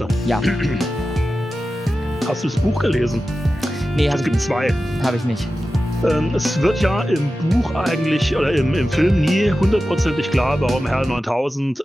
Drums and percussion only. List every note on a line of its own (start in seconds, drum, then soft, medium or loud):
0.10 kick loud
0.10 closed hi-hat medium
0.10 crash medium
0.28 tambourine soft
0.45 closed hi-hat medium
0.45 tambourine soft
0.63 tambourine soft
0.81 snare loud
0.81 closed hi-hat medium
0.81 tambourine medium
1.16 kick medium
1.16 closed hi-hat medium
1.16 tambourine soft
1.51 closed hi-hat medium
1.51 tambourine soft
1.87 kick medium
1.87 closed hi-hat medium
1.87 tambourine medium
2.22 snare loud
2.22 closed hi-hat medium
2.22 tambourine medium
2.40 closed hi-hat soft
2.57 kick loud
2.57 closed hi-hat medium
2.57 tambourine soft
2.74 tambourine soft
2.93 closed hi-hat medium
3.10 tambourine soft
3.28 closed hi-hat medium
3.28 tambourine soft
3.45 kick medium
3.45 tambourine soft
3.63 snare loud
3.63 closed hi-hat medium
3.63 tambourine medium
3.98 kick medium
3.98 closed hi-hat medium
3.98 tambourine soft
4.33 kick medium
4.33 closed hi-hat medium
4.33 tambourine soft
4.69 kick medium
4.69 closed hi-hat medium
4.69 tambourine medium
4.86 tambourine soft
5.04 snare loud
5.04 closed hi-hat medium
5.04 tambourine medium
5.22 closed hi-hat medium
5.39 closed hi-hat medium
5.39 tambourine medium
5.57 tambourine soft
5.75 kick loud
5.75 closed hi-hat medium
5.92 tambourine soft
6.10 closed hi-hat medium
6.10 tambourine soft
6.45 snare loud
6.45 closed hi-hat medium
6.45 tambourine medium
6.80 kick medium
6.80 closed hi-hat medium
6.80 tambourine soft
6.98 tambourine soft
7.16 closed hi-hat medium
7.16 tambourine soft
7.51 kick medium
7.51 closed hi-hat medium
7.51 tambourine medium
7.86 snare loud
7.86 closed hi-hat medium
7.86 tambourine medium
8.04 closed hi-hat medium
8.22 kick loud
8.22 closed hi-hat medium
8.22 tambourine soft
8.57 closed hi-hat medium
8.75 tambourine soft
8.92 closed hi-hat medium
8.92 tambourine soft
9.10 kick medium
9.27 snare loud
9.27 closed hi-hat medium
9.27 tambourine medium
9.63 kick medium
9.63 closed hi-hat medium
9.63 tambourine soft
9.80 closed hi-hat medium
9.80 tambourine soft
9.98 kick medium
9.98 closed hi-hat medium
9.98 tambourine soft
10.33 kick medium
10.33 closed hi-hat medium
10.33 tambourine medium
10.51 tambourine soft
10.69 snare loud
10.69 closed hi-hat medium
10.69 tambourine medium
10.87 closed hi-hat medium
11.04 closed hi-hat medium
11.04 tambourine soft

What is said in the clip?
du. Ja. Hast du das Buch gelesen? Nee, habe ich gibt nicht. zwei. Habe ich nicht. Ähm, es wird ja im Buch eigentlich oder im, im Film nie hundertprozentig klar, warum Herr 9000